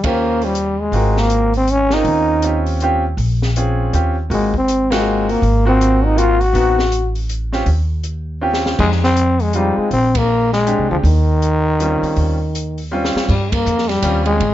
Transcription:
0.00 0.88 D#2 medium
0.00 kick medium
0.00 ride medium
0.04 0.46 A#3 medium
0.04 0.53 C#4 medium
0.04 0.53 F4 soft
0.04 0.53 G4 soft
0.04 0.53 C5 medium
0.42 0.82 G3 medium
0.42 open hi-hat soft
0.55 closed hi-hat soft
0.81 1.21 G#3 medium
0.92 2.01 G#1 medium
0.92 1.49 C4 soft
0.92 1.49 F4 soft
0.92 1.50 F#4 soft
0.92 1.50 A#4 medium
0.92 open hi-hat soft
1.17 1.55 A#3 medium
1.17 snare soft
1.30 closed hi-hat soft
1.54 1.72 C4 medium
1.54 open hi-hat soft
1.67 1.95 C#4 medium
1.67 closed hi-hat soft
1.90 2.40 C4 medium
1.90 2.40 C#4 medium
1.90 2.67 D#4 medium
1.90 2.41 F4 medium
1.90 2.41 A#4 medium
1.90 snare soft
2.04 3.13 D#2 medium
2.04 open hi-hat soft
2.42 2.79 C4 medium
2.42 2.79 C#4 soft
2.42 2.79 F4 soft
2.42 2.80 G4 medium
2.42 closed hi-hat medium
2.66 open hi-hat soft
2.80 3.02 C4 medium
2.80 3.03 C#4 medium
2.80 3.03 F4 medium
2.80 3.03 G4 medium
2.80 closed hi-hat soft
3.17 3.88 A#1 medium
3.17 open hi-hat soft
3.42 snare soft
3.56 3.92 C4 medium
3.56 3.92 C#4 soft
3.56 3.92 F4 soft
3.56 3.92 G#4 medium
3.56 closed hi-hat soft
3.93 4.27 D#2 medium
3.93 4.14 C4 medium
3.93 4.14 C#4 medium
3.93 4.14 F4 soft
3.93 4.15 G4 medium
3.93 closed hi-hat soft
4.30 5.38 G#1 medium
4.30 4.53 G#3 medium
4.30 4.51 A#3 soft
4.30 4.51 C4 soft
4.30 4.51 F4 soft
4.30 4.51 F#4 medium
4.30 open hi-hat soft
4.54 4.94 C4 medium
4.54 kick soft
4.68 closed hi-hat medium
4.90 5.32 G#3 medium
4.90 5.39 A#3 medium
4.90 5.39 C4 medium
4.90 5.40 F4 medium
4.90 5.40 F#4 medium
4.90 snare medium
4.90 ride medium
5.29 5.67 A#3 medium
5.29 open hi-hat soft
5.42 6.50 G#1 medium
5.42 open hi-hat soft
5.65 6.14 A#3 medium
5.65 6.14 C4 medium
5.65 6.07 C4 medium
5.65 6.14 F4 medium
5.65 6.15 F#4 medium
5.81 closed hi-hat medium
6.05 6.19 D#4 medium
6.16 6.38 A#3 medium
6.16 6.38 C4 soft
6.16 6.38 F4 medium
6.16 6.42 F4 medium
6.16 6.39 F#4 medium
6.16 closed hi-hat soft
6.40 7.15 F#4 medium
6.40 open hi-hat soft
6.53 7.62 A1 medium
6.53 6.75 B3 medium
6.53 6.76 C4 soft
6.53 6.76 D#4 medium
6.53 6.76 F#4 medium
6.53 open hi-hat soft
6.79 snare soft
6.92 closed hi-hat medium
7.15 open hi-hat soft
7.29 closed hi-hat soft
7.52 7.65 C4 medium
7.52 7.65 C#4 medium
7.52 7.66 F4 medium
7.52 7.66 G4 medium
7.52 snare soft
7.66 8.75 D#2 medium
7.66 open hi-hat soft
8.04 closed hi-hat soft
8.41 8.78 C4 medium
8.41 8.79 C#4 medium
8.41 8.79 F4 medium
8.41 8.78 G4 medium
8.53 snare medium
8.66 snare medium
8.79 9.73 F2 medium
8.79 9.00 G#3 soft
8.79 8.90 G#3 medium
8.79 9.00 C4 soft
8.79 9.01 D#4 soft
8.79 9.01 G4 medium
8.79 kick medium
8.79 crash medium
8.92 snare soft
9.04 9.43 C4 medium
9.04 snare soft
9.16 closed hi-hat soft
9.39 9.57 G#3 medium
9.39 open hi-hat soft
9.53 9.80 G3 medium
9.53 9.91 G#3 medium
9.53 9.91 C4 medium
9.53 9.91 D#4 medium
9.53 9.92 F4 medium
9.53 closed hi-hat soft
9.77 9.92 G#3 medium
9.77 muted upright bass stroke soft
9.91 10.74 A#1 medium
9.91 10.19 C4 medium
9.91 open hi-hat soft
10.15 10.52 A#3 medium
10.15 kick medium
10.15 ride medium
10.53 10.87 G#3 medium
10.53 snare soft
10.65 11.03 G#3 medium
10.65 11.03 C4 soft
10.65 11.04 D4 medium
10.65 11.04 G4 medium
10.65 closed hi-hat soft
10.79 10.90 C2 medium
10.91 11.03 D2 medium
10.91 10.97 F3 medium
11.03 11.98 D#2 medium
11.03 12.87 D#3 medium
11.03 open hi-hat soft
11.42 closed hi-hat soft
11.79 12.35 G3 medium
11.79 12.36 C4 soft
11.79 12.36 C#4 soft
11.79 12.36 F4 medium
11.79 closed hi-hat soft
12.02 muted upright bass stroke soft
12.02 open hi-hat soft
12.16 13.11 D#2 medium
12.16 open hi-hat soft
12.55 closed hi-hat soft
12.78 open hi-hat soft
12.91 13.28 G3 medium
12.91 13.29 C4 medium
12.91 13.29 C#4 medium
12.91 13.29 F4 medium
13.05 snare medium
13.15 muted upright bass stroke soft
13.15 snare medium
13.28 13.65 G2 medium
13.28 13.54 G3 medium
13.28 kick medium
13.28 crash medium
13.52 13.90 A#3 medium
13.52 kick medium
13.52 ride medium
13.66 14.02 F2 medium
13.66 hi-hat pedal medium
13.78 snare soft
13.88 14.25 G3 medium
13.88 snare soft
13.88 ride soft
14.02 14.39 D#2 medium
14.02 14.40 G3 medium
14.02 14.40 C4 soft
14.02 14.41 C#4 soft
14.02 14.41 F4 medium
14.02 hi-hat pedal medium
14.02 ride medium
14.26 14.53 G#3 medium
14.26 ride soft
14.40 14.53 G#1 medium
14.40 ride soft

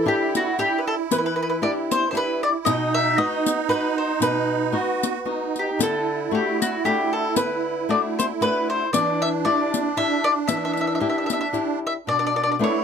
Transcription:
0.00 2.75 E4 medium
0.06 0.48 D4 medium
0.06 0.48 E4 soft
0.06 0.48 G4 medium
0.06 0.34 G4 medium
0.35 0.59 F#4 medium
0.35 riq soft
0.58 1.00 D4 soft
0.58 1.01 E4 soft
0.58 1.01 G4 soft
0.58 0.79 G4 medium
0.58 riq soft
0.78 0.87 B4 medium
0.87 0.94 A4 medium
1.11 1.61 E3 soft
1.11 1.17 B4 medium
1.11 riq medium
1.18 1.25 B4 medium
1.26 1.34 B4 medium
1.36 1.41 B4 medium
1.43 1.48 B4 medium
1.50 1.56 B4 medium
1.62 2.04 D4 soft
1.62 2.04 E4 soft
1.62 2.04 G4 medium
1.62 1.71 D5 medium
1.91 2.08 C5 medium
1.91 riq soft
2.11 2.55 D4 soft
2.11 2.55 E4 soft
2.11 2.55 G4 soft
2.11 2.16 C5 medium
2.15 2.42 B4 loud
2.15 riq soft
2.43 2.49 D5 medium
2.65 3.16 B2 medium
2.65 4.80 D#4 loud
2.65 2.92 D#5 medium
2.65 riq medium
2.94 3.18 E5 loud
3.18 3.59 B3 medium
3.18 3.59 D#4 medium
3.18 3.60 F#4 medium
3.18 3.69 D#5 loud
3.46 riq medium
3.68 4.11 B3 soft
3.68 4.11 D#4 soft
3.68 4.11 F#4 soft
3.68 3.98 B4 loud
3.68 riq soft
3.98 4.20 C5 medium
4.20 4.72 B2 medium
4.20 5.23 B4 medium
4.20 riq medium
4.72 5.15 B3 medium
4.72 5.15 D#4 soft
4.72 5.16 F#4 medium
4.72 5.28 F#4 loud
5.03 riq soft
5.25 5.68 B3 soft
5.25 5.69 D#4 soft
5.25 5.82 D#4 medium
5.25 5.69 F#4 soft
5.56 5.80 G4 medium
5.56 riq soft
5.79 6.31 D3 medium
5.79 8.89 E4 medium
5.79 6.30 A4 medium
5.79 riq medium
6.31 6.74 A3 medium
6.31 6.74 D4 soft
6.31 6.74 F#4 medium
6.31 6.60 G4 medium
6.62 6.84 F#4 medium
6.62 riq medium
6.85 7.27 A3 soft
6.85 7.27 D4 soft
6.85 7.27 F#4 soft
6.85 7.12 G4 medium
6.85 riq soft
7.13 7.35 A4 medium
7.36 7.88 D3 soft
7.36 7.86 B4 medium
7.36 riq medium
7.89 8.31 A3 medium
7.89 8.31 D4 medium
7.89 8.32 F#4 medium
7.89 7.98 D5 medium
8.19 8.25 C5 medium
8.19 riq soft
8.41 8.83 A3 soft
8.41 8.83 D4 soft
8.41 8.83 F#4 soft
8.41 8.68 B4 loud
8.41 riq soft
8.70 8.92 C5 medium
8.93 9.44 E3 soft
8.93 11.79 D4 medium
8.93 9.20 D5 medium
8.93 riq medium
9.22 9.28 E5 loud
9.45 9.86 D4 medium
9.45 9.87 E4 medium
9.45 9.87 G4 medium
9.45 9.98 D5 medium
9.74 riq soft
9.97 10.38 D4 soft
9.97 10.38 E4 soft
9.97 10.39 G4 soft
9.97 10.23 E5 loud
9.97 riq soft
10.24 10.31 D5 loud
10.48 10.99 E3 soft
10.48 10.56 E5 medium
10.48 riq medium
10.57 10.64 E5 medium
10.65 10.72 E5 medium
10.73 10.80 E5 medium
10.73 riq soft
10.81 10.86 E5 medium
10.87 10.94 E5 medium
10.95 10.99 E5 medium
11.00 11.43 D4 medium
11.00 11.43 E4 soft
11.00 11.44 G4 medium
11.00 11.08 E5 soft
11.09 11.17 E5 medium
11.18 11.25 E5 soft
11.26 11.32 E5 medium
11.26 riq soft
11.33 11.39 E5 medium
11.41 11.47 E5 medium
11.53 11.96 D4 soft
11.53 11.96 E4 soft
11.53 11.96 G4 soft
11.53 riq soft
11.87 11.93 E5 medium
12.07 12.59 B2 medium
12.07 12.56 D4 medium
12.07 12.16 D5 medium
12.19 12.25 D5 medium
12.27 12.34 D5 medium
12.36 12.42 D5 medium
12.43 12.49 D5 medium
12.52 12.56 D5 medium
12.59 12.84 A3 medium
12.59 12.84 B3 soft
12.59 12.84 D4 medium
12.59 12.84 E4 medium
12.64 12.84 C#5 medium

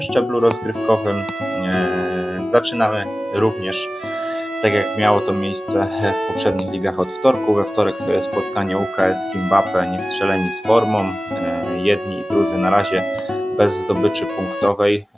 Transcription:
0.09 0.65 F#4 medium
0.40 0.71 A4 medium
0.75 1.31 E4 medium
0.75 1.05 C#5 medium
1.06 1.73 E5 medium
1.41 1.68 C#4 medium
1.72 2.29 F#4 medium
1.72 2.38 G#4 medium
2.38 2.95 E4 medium
2.72 3.38 B4 medium
3.05 3.33 C#4 medium
3.37 3.94 F#4 medium
3.37 3.71 C#5 medium
3.70 4.00 D5 medium
4.00 4.60 E4 medium
4.00 4.32 E5 medium
4.34 5.03 E5 medium
4.69 4.98 C#4 medium
5.02 5.59 F#4 medium
5.02 5.68 C#5 medium
5.68 6.25 E4 medium
6.00 6.47 A4 medium
6.35 6.63 C#4 medium
6.68 7.24 F#4 medium
7.01 7.36 A4 medium
7.34 7.90 E4 medium
7.34 7.68 B4 medium
7.67 8.32 C#5 medium
8.00 8.28 C#4 medium
8.32 8.89 F#4 medium
8.32 8.47 C#5 medium
8.67 9.00 E5 medium
8.99 9.55 E4 medium
8.99 9.33 F#5 medium
9.32 9.68 E5 medium
9.65 9.93 C#4 medium
9.65 9.99 F#5 medium
9.98 10.55 F#4 medium
9.98 10.61 G#5 medium
10.65 11.21 E4 medium
10.65 11.00 F#5 medium
10.98 11.64 E5 medium
11.31 11.59 C#4 medium
11.63 12.20 F#4 medium
11.63 12.33 C#5 medium
12.30 12.86 E4 medium
12.30 12.65 D5 medium
12.63 13.13 E5 medium
12.96 13.24 C#4 medium
13.29 13.85 F#4 medium
13.63 13.98 A4 medium
13.95 14.51 E4 medium
13.95 14.30 B4 medium
14.29 14.68 C#5 medium
14.62 14.68 C#4 medium

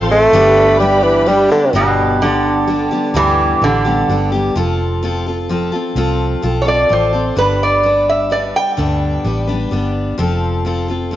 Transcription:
0.00 0.26 A1 medium
0.00 0.10 C4 medium
0.00 0.30 F4 medium
0.00 0.31 A4 medium
0.00 0.33 A4 medium
0.00 0.32 C5 medium
0.00 0.33 C5 medium
0.00 0.33 F5 medium
0.00 0.33 C6 medium
0.09 0.79 A3 loud
0.09 0.34 C4 soft
0.09 0.34 F4 soft
0.09 0.33 A4 soft
0.32 1.47 G1 medium
0.32 0.80 G2 medium
0.32 0.80 D3 medium
0.32 0.79 G3 medium
0.32 0.80 B3 loud
0.32 1.71 D4 medium
0.32 0.81 D4 medium
0.32 1.71 G4 medium
0.32 1.73 G4 medium
0.32 0.81 G4 medium
0.32 1.73 B4 medium
0.32 1.72 B4 medium
0.32 1.73 D5 medium
0.32 1.73 B5 medium
0.80 1.05 G3 medium
0.80 1.25 G3 medium
0.80 1.27 B3 medium
0.80 1.27 D4 medium
0.80 1.28 G4 medium
1.04 1.30 E3 loud
1.27 1.50 G3 medium
1.27 1.51 G3 loud
1.27 1.51 B3 medium
1.27 1.50 D4 medium
1.27 1.49 G4 medium
1.50 1.74 D3 loud
1.50 1.73 G3 soft
1.50 1.74 B3 soft
1.50 1.74 D4 medium
1.50 1.74 G4 soft
1.73 2.88 G1 medium
1.73 2.21 G2 medium
1.73 2.23 B2 medium
1.73 2.21 D3 medium
1.73 2.20 G3 medium
1.73 2.21 B3 medium
1.73 2.22 D4 medium
1.73 2.22 G4 medium
2.21 3.18 D3 medium
2.21 2.66 G3 medium
2.21 2.67 B3 medium
2.21 2.68 D4 medium
2.21 2.69 G4 medium
2.67 2.91 G3 medium
2.67 2.91 B3 medium
2.67 2.91 D4 medium
2.67 2.90 G4 medium
2.91 3.14 G3 soft
2.91 3.14 B3 soft
2.91 3.14 D4 soft
2.91 3.15 G4 medium
3.14 3.53 D2 medium
3.14 3.61 G2 medium
3.14 3.62 D3 medium
3.14 3.64 E3 loud
3.14 3.60 G3 medium
3.14 3.61 B3 medium
3.14 3.62 D4 medium
3.14 3.62 G4 medium
3.61 4.01 A1 medium
3.61 4.29 D3 medium
3.61 3.85 G3 medium
3.61 3.85 B3 medium
3.61 3.85 D4 medium
3.61 3.83 G4 medium
3.85 4.08 G3 soft
3.85 4.09 B3 soft
3.85 4.09 D4 soft
3.85 4.08 G4 soft
4.09 4.49 G1 medium
4.09 4.33 G3 medium
4.09 4.33 B3 medium
4.09 4.31 D4 medium
4.09 4.30 G4 medium
4.32 4.55 G3 soft
4.32 4.56 B3 soft
4.32 4.56 D4 medium
4.32 4.55 G4 medium
4.55 5.70 F1 medium
4.55 5.01 F3 medium
4.55 5.02 C4 medium
4.55 5.03 F4 medium
4.55 5.04 A4 medium
5.03 5.26 F3 medium
5.03 5.27 C4 medium
5.03 5.26 F4 medium
5.03 5.25 A4 medium
5.26 5.49 C4 soft
5.26 5.50 F4 soft
5.26 5.50 A4 medium
5.49 5.73 F3 medium
5.49 5.73 C4 medium
5.49 5.72 F4 medium
5.49 5.71 A4 medium
5.72 5.95 C4 soft
5.72 5.96 F4 soft
5.72 5.96 A4 soft
5.95 6.34 C2 medium
5.95 6.41 F3 medium
5.95 6.42 C4 medium
5.95 6.43 F4 medium
5.95 6.44 A4 medium
6.42 6.83 B1 medium
6.42 6.66 F3 medium
6.42 6.66 C4 medium
6.42 6.65 F4 medium
6.42 6.63 A4 medium
6.62 6.89 A4 medium
6.62 6.67 C#5 medium
6.67 6.89 C4 soft
6.67 6.90 F4 soft
6.67 6.92 D5 medium
6.89 7.30 A1 medium
6.89 7.13 F3 medium
6.89 7.14 C4 medium
6.89 7.13 F4 medium
6.89 7.11 A4 medium
6.89 7.38 C5 medium
7.13 7.37 C4 soft
7.13 7.37 F4 soft
7.13 7.37 A4 medium
7.36 8.51 G1 medium
7.36 7.83 G2 medium
7.36 7.84 D3 medium
7.36 7.82 G3 medium
7.36 7.83 B3 medium
7.36 7.84 D4 medium
7.36 7.84 B4 medium
7.36 7.62 B4 medium
7.63 8.09 D5 medium
7.83 8.29 G3 medium
7.83 8.30 B3 soft
7.83 8.31 D4 medium
7.83 8.32 B4 medium
8.09 8.33 E5 medium
8.30 8.76 G3 soft
8.30 8.77 B3 medium
8.30 8.77 D4 medium
8.30 8.78 B4 medium
8.30 8.38 D5 medium
8.56 9.92 G5 medium
8.77 9.16 D2 medium
8.77 9.25 G2 medium
8.77 9.25 D3 medium
8.77 9.23 G3 medium
8.77 9.24 B3 medium
8.77 9.25 D4 medium
8.77 9.26 B4 medium
9.24 9.65 A1 medium
9.24 9.48 G3 medium
9.24 9.48 B3 medium
9.24 9.47 D4 medium
9.24 9.46 B4 medium
9.47 9.70 G3 soft
9.47 9.71 B3 soft
9.47 9.72 D4 medium
9.47 9.72 B4 medium
9.71 10.12 G1 medium
9.71 10.17 G3 medium
9.71 10.18 B3 medium
9.71 10.19 D4 medium
9.71 10.20 B4 medium
10.18 11.16 F1 medium
10.18 10.64 F3 medium
10.18 10.65 C4 medium
10.18 10.65 F4 medium
10.18 10.66 A4 medium
10.65 10.89 F3 medium
10.65 10.90 C4 medium
10.65 10.88 F4 medium
10.65 10.87 A4 medium
10.88 11.11 C4 soft
10.88 11.12 F4 soft
10.88 11.12 A4 soft
11.11 11.16 F3 medium
11.11 11.16 C4 medium
11.11 11.16 F4 medium

